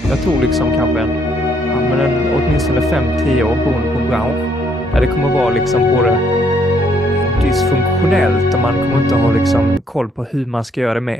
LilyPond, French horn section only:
\new Staff \with { instrumentName = "French horn section" } { \time 4/4 \key ees \minor \tempo 4 = 98 ees'2 ges'4 f'4 | ees'4 ees'4 bes2 | ges'2 bes'4 aes'4 | ges'4 ges'4 des'2 | }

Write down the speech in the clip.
Jag tror liksom kanske en, ja, men en, åtminstone 5-10 år beroende på bransch. Där det kommer vara liksom både dysfunktionellt och man kommer inte ha liksom koll på hur man ska göra det mer